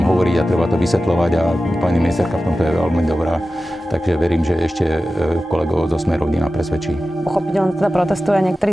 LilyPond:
<<
  \new Staff \with { instrumentName = "Tonewheel organ" } { \time 4/4 \key ees \major \tempo 4 = 84 << { aes''1~ | aes''1 | <ees ees' f' d'' g''>1 | } \\ { <d' bes' f''>1 | <ees' c'' g''>1 | r1 | } >> }
  \new Staff \with { instrumentName = "Clean electric guitar" } { \clef bass \time 4/4 \key ees \major bes,16 aes16 f16 d'16 f16 aes16 f16 aes16 bes,16 aes16 f16 d'16 f16 aes16 f16 aes16 | r1 | r1 | }
>>